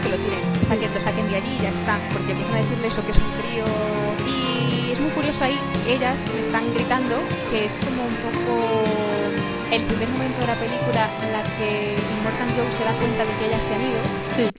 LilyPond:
<<
  \new Staff \with { instrumentName = "Lead electric guitar" } { \time 4/4 \key c \mixolydian \tempo 4 = 116 g'8 bes'8 c''8 c''4 r4. | aes'8 c''8 des''8 des''4 r4. | aes'8 bes'4 c''8 des''4. r8 | a'8 bes'8 c''8 c''4 r4. |
f'8 a'8 bes'8 bes'4 r4. | c''8 d''8 e''8 e''4 r4. | g'8 bes'8 a'8 g'2 e''8 | }
  \new Staff \with { instrumentName = "Overdriven electric guitar" } { \time 4/4 \key c \mixolydian <f a c' g'>8 g'8 c'8 a8 g'8 c'8 f8 a8 | des8 f'8 des'8 aes8 f'8 des'8 f8 aes8 | des8 f'8 des'8 aes8 f'8 des'8 f8 aes8 | bes,8 f'8 d'8 bes8 f'8 d'8 d8 bes8 |
bes,8 f'8 d'8 bes8 f'8 d'8 d8 c8 | c8 e'8 c'8 g8 e'8 c'8 e8 g8 | c8 e'8 c'8 g8 e'8 c'8 e8 g8 | }
  \new Staff \with { instrumentName = "Overdriven electric guitar" } { \time 4/4 \key c \mixolydian <f, c f a c' f'>4. <f a c' f'>8 <f, c f a c' f'>8 <f a c' f'>8 <f a c' f'>8 <f a c' f'>8 | <des f aes des' f'>4. <aes des' f'>8 <des f aes des' f'>8 <aes des' f'>8 <f aes des' f'>8 <aes des' f'>8 | <des f aes des' f'>4. <aes des' f'>8 <des f aes des' f'>8 <aes des' f'>8 <f aes des' f'>8 <aes des' f'>8 | <bes, d bes d' f'>4. <bes d' f'>8 <bes, d bes d' f'>8 <bes d' f'>8 <d bes d' f'>8 <bes d' f'>8 |
<bes, d bes d' f'>4. <bes d' f'>8 <bes, d bes d' f'>8 <bes d' f'>8 <d bes d' f'>8 <c e g c' e'>8 | <c e g c' e'>4. <g c' e'>8 <c e g c' e'>8 <g c' e'>8 <e g c' e'>8 <g c' e'>8 | <c e g c' e'>4. <g c' e'>8 <c e g c' e'>8 <g c' e'>8 <e g c' e'>8 <g c' e'>8 | }
  \new Staff \with { instrumentName = "Fingered electric bass" } { \clef bass \time 4/4 \key c \mixolydian f,8 r16 f8 r16 d,16 r16 f,8 r16 f,8. f,16 r16 | des,8 r16 des8 r16 c,16 r16 des,8 r16 des,8. des,16 r16 | des,8 r16 des8 r16 c,16 r16 des,8 r16 des,8. f,16 r16 | bes,,8 r16 bes,8 r16 g,,16 r16 bes,,8 r16 bes,,8. bes,,16 r16 |
bes,,8 r16 bes,8 r16 g,,16 r16 bes,,8 r16 g,8. c,16 r16 | c,8 r16 c8 r16 a,,16 r16 c,8 r16 c,8. c,16 r16 | c,8 r16 c8 r16 a,,16 r16 c,8 r16 c,8. c,16 r16 | }
  \new DrumStaff \with { instrumentName = "Drums" } \drummode { \time 4/4 <hh bd>8 hh8 <hh bd sn>8 hh8 <hh bd>8 hh8 <hh bd sn>8 hh8 | <hh bd>8 hh8 <hh bd sn>8 hh8 <hh bd>8 hh8 <hh bd sn>8 hh8 | <hh bd>8 hh8 <hh bd sn>8 hh8 <hh bd>8 hh8 <hh bd sn>8 hh8 | <hh bd>8 hh8 <hh bd sn>8 hh8 <hh bd>8 hh8 <hh bd sn>8 hh8 |
<hh bd>8 hh8 <hh bd sn>8 hh8 <hh bd>8 hh8 <hh bd sn>8 hh8 | <hh bd>8 hh8 <hh bd sn>8 hh8 <hh bd>8 hh8 <hh bd sn>8 hh8 | <hh bd>8 hh8 <hh bd sn>8 hh8 <hh bd>8 hh8 <hh bd sn>8 sn16 sn16 | }
>>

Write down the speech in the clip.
Que lo tiren, lo saquen, lo saquen de allí y ya está. Porque empiezan a decirle eso, que es un crío. Y es muy curioso ahí, ellas le están gritando que es como un poco mm, el primer momento de la película en la que Immortan Joe se da cuenta de que ellas se han ido Sí.